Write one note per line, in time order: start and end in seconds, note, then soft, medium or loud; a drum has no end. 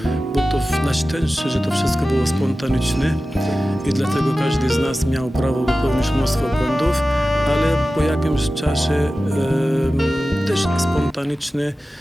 0.04 0.18 D#2 medium
0.04 0.65 C#3 medium
0.04 0.65 F#3 medium
0.04 0.66 B3 medium
0.04 0.65 E4 medium
0.04 0.66 F#4 medium
0.37 0.63 G#1 medium
0.37 0.69 F#4 loud
0.69 1.10 D#2 medium
0.69 1.32 C3 medium
0.69 1.32 F3 medium
0.69 1.32 A#3 medium
0.69 1.32 D#4 medium
0.69 1.32 G4 medium
0.69 0.92 G4 medium
1.22 1.34 D#2 medium
1.37 1.98 C3 medium
1.37 1.98 F3 medium
1.37 1.98 A#3 medium
1.37 1.69 D#4 medium
1.37 1.98 D#4 medium
1.37 1.98 G4 medium
1.37 muted fingered electric bass stroke soft
1.55 1.89 G2 medium
1.70 2.06 F4 medium
1.88 2.36 D#2 medium
2.04 2.65 C3 medium
2.04 2.65 F3 medium
2.04 2.65 A#3 medium
2.04 2.65 D#4 medium
2.04 2.37 G4 medium
2.04 2.65 G4 medium
2.36 2.51 G2 medium
2.69 2.95 A#1 medium
2.69 3.31 C3 medium
2.69 3.31 F3 medium
2.69 3.31 A#3 medium
2.69 3.31 D#4 medium
2.69 3.31 G4 medium
3.02 3.17 D#2 medium
3.35 3.75 G2 loud
3.35 3.97 C3 loud
3.35 3.97 F3 medium
3.35 3.97 A#3 medium
3.35 3.97 D#4 medium
3.35 3.97 G4 loud
3.88 4.13 G2 medium
4.03 4.63 C3 medium
4.03 4.63 F3 medium
4.03 4.64 A#3 medium
4.03 4.64 D#4 medium
4.03 4.64 G4 medium
4.03 4.34 G4 medium
4.20 4.55 D#3 medium
4.36 4.67 G#4 medium
4.54 4.79 D#2 medium
4.69 5.29 C3 medium
4.69 5.29 F3 medium
4.69 5.29 A#3 medium
4.69 5.29 D#4 medium
4.69 5.30 G4 medium
4.69 4.90 A#4 loud
4.88 muted fingered electric bass stroke soft
5.02 5.16 D#2 medium
5.20 muted fingered electric bass stroke soft
5.34 5.49 D2 medium
5.34 5.66 C3 medium
5.34 5.67 F3 medium
5.34 5.67 A#3 medium
5.34 5.67 D#4 medium
5.34 5.67 G4 loud
5.67 5.93 G#1 medium
5.67 6.58 C3 medium
5.67 6.59 F3 medium
5.67 6.59 A#3 medium
5.67 6.59 D#4 medium
5.67 5.90 F4 loud
5.67 6.59 G4 medium
5.88 6.04 D4 medium
6.00 6.40 G#1 medium
6.00 6.23 D#4 loud
6.21 6.37 G3 medium
6.35 6.55 A#3 loud
6.52 6.64 G#1 medium
6.52 6.70 D#4 medium
6.67 7.28 C3 medium
6.67 7.28 D#3 medium
6.67 7.28 F3 medium
6.67 7.28 A#3 medium
6.67 8.67 D4 loud
6.67 7.28 G4 medium
6.67 muted fingered electric bass stroke soft
6.86 7.20 C2 medium
7.20 7.67 G#1 medium
7.34 7.94 C3 medium
7.34 7.94 D#3 medium
7.34 7.94 F3 medium
7.34 7.95 A#3 medium
7.34 7.95 G#4 medium
7.67 7.81 C2 loud
7.99 8.25 D#2 medium
7.99 8.60 C3 medium
7.99 8.60 D#3 medium
7.99 8.60 F3 medium
7.99 8.61 A#3 medium
7.99 8.61 G4 loud
8.32 8.47 G#1 medium
8.66 9.06 D#2 loud
8.66 9.26 C3 loud
8.66 9.26 F3 loud
8.66 9.26 A#3 loud
8.66 9.26 D#4 medium
8.66 9.27 G4 loud
9.17 9.43 G2 medium
9.31 9.92 C3 medium
9.31 9.92 F3 medium
9.31 9.92 A#3 medium
9.31 9.92 D#4 medium
9.31 9.92 A#4 medium
9.50 9.85 D#3 medium
9.83 10.09 D#2 medium
9.98 10.58 C3 medium
9.98 10.58 F3 medium
9.98 10.59 A#3 medium
9.98 10.59 D#4 medium
9.98 10.59 A#4 medium
9.98 10.52 A#4 medium
10.17 muted fingered electric bass stroke soft
10.32 10.61 G2 medium
10.51 10.67 G4 medium
10.64 10.94 F2 medium
10.64 11.10 C3 medium
10.64 11.10 F3 medium
10.64 11.10 A#3 medium
10.64 11.10 D#4 medium
10.64 11.10 F4 loud
10.64 11.10 G4 medium
10.97 11.10 D#2 medium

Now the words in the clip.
bo to na szczęście, że to wszystko było spontaniczne i dlatego każdy z nas miał prawo popełnić mnóstwo błędów, ale po jakimś czasie em, też spontanicznie